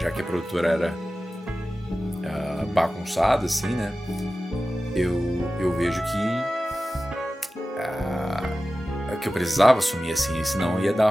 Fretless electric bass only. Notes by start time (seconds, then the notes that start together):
0.01 A1
1.49 A1
1.92 G#1
2.36 muted fretless electric bass stroke
2.61 G#2
3.23 G#1
4.53 A#1
4.97 A#1
5.40 A1
6.71 muted fretless electric bass stroke
6.95 C#2
8.00 G#1
8.44 D2
8.87 C#2
9.30 muted fretless electric bass stroke
9.56 C#3
10.19 C#2
10.62 A2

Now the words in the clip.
já que a produtora era uh, bagunçada, assim, né? Eu, eu vejo que. Uh, que eu precisava assumir assim, senão ia dar